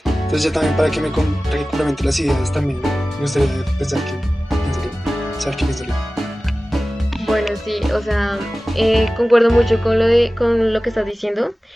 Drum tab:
CC |----------------|----------------|----------------|----------------|
HH |x-xxx-x-x-x-x-x-|x-x-x-x-x-x-xxx-|x-xxx-x-x-x-x-x-|x-x-x-x-x-x-----|
SD |o---o---o---o---|o---o---o---o---|o---o---o---o---|o---o---o---oooo|
BD |o-------o-o---o-|o-------o-o---o-|o-------o-o---o-|o-o-----o-o-----|

CC |----x-----------|
HH |----------------|
SD |o---------------|
BD |o---o-----------|